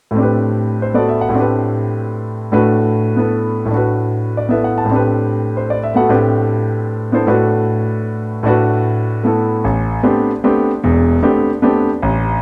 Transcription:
0.11 A2 A3
0.15 C4 D4
0.20 G4 B4
0.82 C5
0.94 A3 B3 F#4 A4 D5
1.09 E5
1.21 F#5
1.29 A2 A3
1.34 C4 D4
1.38 G4 B4
2.52 A2 A3 D4 F#4 B4
3.16 B3 E4 A4 B4
3.65 A2 A3
3.71 D4 F#4
3.77 B4
4.37 D5
4.49 B3 E4 A4 B4 E5
4.64 F#5
4.78 A5
4.85 A2 A3
4.89 C4 D4
4.93 G4 B4
5.57 C5
5.70 D5
5.83 E5
5.94 A3 B3 F#4 A4 F#5
6.09 A2 A3 C4 D4 G4 B4
7.12 B3 D4 E4 A4 C5
7.27 A2 A3 D4 F#4 B4
8.43 A2 A3 D4 F#4
8.48 B4
9.23 A3 B3 E4 A4
9.64 A1
10.03 A3 B3 C4 D4 G4
10.44 A3 B3 C4 D4 G4
10.84 E1 E2
11.23 A3 B3 C4 D4 G4
11.62 A3 B3 C4 D4 G4
12.02 A1

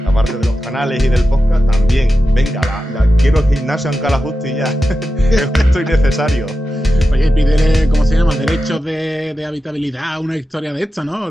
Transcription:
Already playing: D3 A3 F4 C5 E5
0.07 F1
0.26 closed hi-hat
0.43 kick, closed hi-hat
0.63 closed hi-hat
1.00 D1, closed hi-hat
1.16 D1, kick, closed hi-hat
1.73 closed hi-hat
1.89 kick, closed hi-hat
2.09 closed hi-hat
2.26 D1
2.46 closed hi-hat
2.62 finger snap, kick, closed hi-hat
2.99 A1
3.19 closed hi-hat
3.36 G1, kick, closed hi-hat
3.56 closed hi-hat
3.92 closed hi-hat
4.09 kick, closed hi-hat
4.65 closed hi-hat
4.82 kick, closed hi-hat
5.02 closed hi-hat
5.19 D1
5.38 closed hi-hat
5.55 C2, finger snap, kick, closed hi-hat
5.92 F1
6.12 closed hi-hat
6.28 kick, closed hi-hat
6.48 closed hi-hat
6.85 D1, closed hi-hat
7.01 D1, kick, closed hi-hat
7.58 closed hi-hat
7.75 kick, closed hi-hat
7.94 closed hi-hat
8.11 D1
8.31 closed hi-hat
8.48 finger snap, kick, closed hi-hat

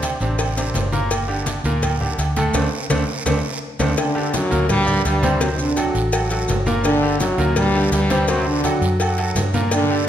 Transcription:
Already playing: D2 C3 C4 D4
0.02 cowbell, high conga, low agogo, short guiro, maracas
0.20 A1 C3 C4 D4, high conga, short guiro, maracas
0.39 cowbell, high conga, low agogo, long guiro, maracas
0.57 C3 C4 D4, cowbell, high conga, maracas
0.74 G1, cowbell, high conga, low timbale, low agogo, short guiro, maracas
0.92 A#2 A#3 A#4, high conga, short guiro, maracas
1.11 cowbell, high conga, low agogo, long guiro, maracas
1.28 D3 D4 G4, high conga
1.46 cowbell, high conga, low agogo, short guiro, maracas
1.64 D2 A#2 A#3 A#4, high conga, short guiro, maracas
1.82 cowbell, high conga, low conga, low agogo, long guiro, maracas
2.00 D3 D4 G4, high conga, low conga
2.18 D2, cowbell, high conga, low agogo, short guiro, maracas
2.36 A2 A3 A4, cowbell, high conga, low agogo, short guiro, maracas
2.54 D2 A3 C4 D4, cowbell, high conga, high timbale, long guiro, maracas
2.90 D2 A3 C4 D4, cowbell, high conga, high timbale, long guiro, maracas
3.26 D2 A3 C4 D4, cowbell, high conga, high timbale, long guiro, maracas
3.79 D2 A3 C4 D4, cowbell, high conga, high timbale, long guiro, maracas
3.97 D3 D4, cowbell, high conga, low agogo, long guiro, maracas
4.15 D3 D4 G4, high conga
4.34 F#2 F#3, cowbell, high conga, low agogo, short guiro, maracas
4.51 D2 A#2 A#3 A#4, high conga, short guiro, maracas
4.69 G2 G3, cowbell, high conga, low conga, low agogo, long guiro, maracas
4.86 D3 D4 G4, high conga, low conga, maracas
5.05 D2 G2 G3, cowbell, low agogo, short guiro, maracas
5.22 C3 C4 C5, cowbell, high conga, low agogo, short guiro, maracas
5.40 F#2 C3 F#3 C4 C5, cowbell, high conga, low agogo, long guiro, maracas
5.52 D#3
5.59 D3 D4, high conga, maracas
5.76 F#3 F#4 A4, cowbell, high conga, low agogo, short guiro, maracas
5.95 A1, high conga, short guiro, maracas
6.12 F#3 F#4 A4, cowbell, high conga, low agogo, long guiro, maracas
6.30 F#3 F#4 A4, cowbell, high conga, maracas
6.48 G1, cowbell, high conga, low timbale, low agogo, short guiro, maracas
6.66 A#2 A#3 A#4, high conga, short guiro, maracas
6.84 D3 D4, cowbell, high conga, low agogo, long guiro, maracas
7.03 D3 D4 G4, high conga
7.20 F#2 F#3, cowbell, high conga, low agogo, short guiro, maracas
7.38 D2 A#2 A#3 A#4, high conga, short guiro, maracas
7.56 G2 G3, cowbell, high conga, low conga, low agogo, long guiro, maracas
7.74 D3 D4 G4
7.92 D2 G2 G3, cowbell, high conga, low agogo, short guiro, maracas
8.10 C3 C4 C5, cowbell, high conga, low agogo, short guiro, maracas
8.28 F#2 C3 F#3 C4 C5, cowbell, high conga, low agogo, long guiro, maracas
8.47 D3 D4, high conga
8.64 F#3 F#4 A4, cowbell, high conga, low agogo, short guiro, maracas
8.81 F#2, high conga, short guiro, maracas
9.00 F#3 F#4 A4, cowbell, high conga, low agogo, long guiro, maracas
9.18 F#3 F#4 A4, cowbell, high conga
9.35 G2, cowbell, high conga, low timbale, low agogo, short guiro, maracas
9.54 A#2 A#3 A#4, high conga, short guiro, maracas
9.71 D3 D4, cowbell, high conga, low agogo, long guiro, maracas
9.90 D3 D4 G4, high conga

